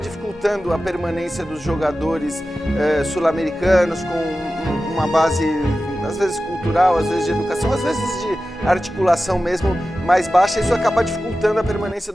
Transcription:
Already playing: trombone section F3 G#3, woodwind section G#3 F4 G#4 G#5, french horn section A#3, violin section A#4, trumpet section A#4, flute A#4
0.01 cello section F2
0.66 double bass section F1, cello section F2, viola section G#3 F4, french horn section C4, violin section C5, trumpet section C5, flute C5, taiko
0.99 double bass section F1, cello section F2, viola section F3 C4
1.33 double bass section F1, cello section F2, viola section C3 G#3
1.64 double bass section C#2, cello section C#2, trombone section F3 G#3, woodwind section G#3 F4 G#4 G#5, viola section G#3 F4, french horn section C#4, flute C#5, violin section C#5, trumpet section C#5, taiko
1.68 violin section C#5
1.98 double bass section C#2, cello section C#2, viola section F3 C#4
2.64 double bass section C#2, cello section C#2, viola section G#3 F4, taiko
2.97 double bass section C#2, cello section C#2, viola section F3 C#4
3.30 double bass section C#2, cello section C#2, viola section C#3 G#3
3.63 double bass section C#2, cello section C#2, viola section G#3 F4, french horn section F4, violin section F5, trumpet section F5, flute F5, taiko
3.96 double bass section C#2, cello section C#2, viola section F3 C#4
4.64 double bass section C#2, cello section C#2, viola section G#3 F4, french horn section A#4, violin section A#5, flute A#5, trumpet section A#5, taiko mid
4.97 double bass section C#2, cello section C#2, viola section F3 C#4, taiko low-mid
5.30 double bass section C#2, cello section C#2, viola section C#3 G#3, taiko low
5.61 double bass section G#1, cello section G#2, trombone section D#3 B3, woodwind section G#3 G#4 B4 G#5, viola section B3 G#4, french horn section G#4, trumpet section G#5, violin section G#5, flute G#5, taiko
5.66 violin section G#5
5.95 double bass section G#1, cello section G#2, viola section G#3 D#4
6.62 double bass section G#1, cello section G#2, viola section B3 G#4, french horn section G#4, trumpet section G#5, flute G#5, violin section G#5, taiko
6.94 double bass section G#1, cello section G#2, viola section G#3 D#4
7.28 double bass section G#1, cello section G#2, viola section D#3 B3
7.61 double bass section G#1, cello section G#2, viola section B3 G#4, french horn section B4, trumpet section B5, violin section B5, flute B5, taiko
7.93 double bass section G#1, cello section G#2, viola section G#3 D#4
8.60 double bass section G#1, cello section G#2, viola section B3 G#4, taiko
8.93 double bass section G#1, cello section G#2, viola section G#3 D#4
9.26 double bass section G#1, cello section G#2, viola section D#3 B3
9.60 double bass section E1, cello section E2, trombone section B2 G#3, viola section B3 G#4, french horn section E4, flute E5, trumpet section E5, violin section E5, taiko
9.95 double bass section E1, cello section E2, viola section G#3 E4
10.62 double bass section E1, cello section E2, viola section B3 G#4, taiko
10.97 double bass section E1, cello section E2, viola section G#3 E4
11.31 double bass section E1, cello section E2, viola section E3 B3
11.64 double bass section F1, timpani F2, cello section F2, trombone section C3, viola section G#3 G#4, woodwind section G#3 G#4 C5 G#5, french horn section F4, flute F5, trumpet section F5, violin section F5, taiko
11.73 timpani F2
11.80 timpani F2
11.87 timpani F2

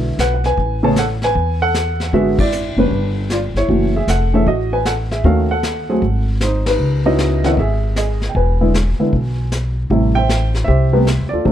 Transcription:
Already playing: upright bass B1, grand piano D3 G#3 B3 E4
0.18 upright bass B1, grand piano B4 F#5, snare, hi-hat pedal
0.34 grand piano F#5
0.44 grand piano B4 G#5, snare
0.57 upright bass A1, brush sweep, kick
0.83 grand piano C#3 A3 B3 G#4 C#5 A5
0.96 grand piano A4 F#5, snare, hi-hat pedal
1.22 grand piano B4 G#5, snare
1.35 upright bass E2, brush sweep, kick
1.62 grand piano A4 F#5
1.74 snare, hi-hat pedal
2.00 snare
2.13 upright bass G#1, grand piano D3 G#3 B3 F#4 G#4 E5, brush sweep, kick
2.39 grand piano E4 D5, kick, ride
2.52 hi-hat pedal
2.77 upright bass F#1, grand piano C#3 G3 B3 C#4 D4 B4
2.91 upright bass G1, brush sweep, kick
3.30 grand piano F4 D5, snare, hi-hat pedal
3.54 upright bass G1, grand piano E4 C#5, snare
3.68 upright bass F#1, grand piano E3 A3 C#4 F#4, brush sweep, kick
3.96 grand piano G#4 E5
4.07 upright bass F1, grand piano A4 F#5, snare, hi-hat pedal
4.34 grand piano E3 A3 C#4 G#4 A4 E5
4.46 upright bass A1, grand piano F#4 D#5, brush sweep, kick
4.73 grand piano B4 G#5
4.85 grand piano A4 F#5, snare, hi-hat pedal
5.11 grand piano G#4 E5, snare
5.24 upright bass D#2, grand piano D#3 A3 C#4 F#4 A4 F5, brush sweep, kick
5.51 grand piano A4 F#5
5.63 snare, hi-hat pedal
5.89 grand piano F#3 A3 C4 G#4
6.02 upright bass G#1, brush sweep, kick
6.41 grand piano D#4 C5, snare, hi-hat pedal
6.66 grand piano D#4 B4, snare, ride
6.79 upright bass C#2, brush sweep
7.06 grand piano B3 C#4 D#4 E4 F#4 D#5
7.19 snare, hi-hat pedal
7.44 grand piano D#3 B3 C#4 E4 A4 F#5, snare
7.52 grand piano D#5
7.57 upright bass G#1, grand piano G#4 E5, brush sweep, kick
7.96 grand piano G#4 D#5, snare, hi-hat pedal
8.22 snare
8.29 grand piano G5
8.35 upright bass E1, grand piano B4 G#5, brush sweep, kick
8.61 grand piano D3 G#3 B3 E4
8.74 snare, hi-hat pedal
9.00 grand piano D3 G#3 B3 E4
9.12 upright bass B1, brush sweep, kick
9.52 snare, hi-hat pedal
9.90 upright bass A1, grand piano C3 G3 A3 E4, brush sweep, kick
10.15 grand piano C5 E5 G5
10.29 snare, hi-hat pedal
10.55 snare
10.64 upright bass C2, grand piano G4 C5 E5, brush sweep, kick
10.93 grand piano C3 G3 A3 B3
11.07 snare, hi-hat pedal
11.19 upright bass E2
11.29 upright bass D#2, grand piano D5
11.33 grand piano F4 A4
11.45 upright bass D2, grand piano C3 F3 A3 D4, brush sweep, kick

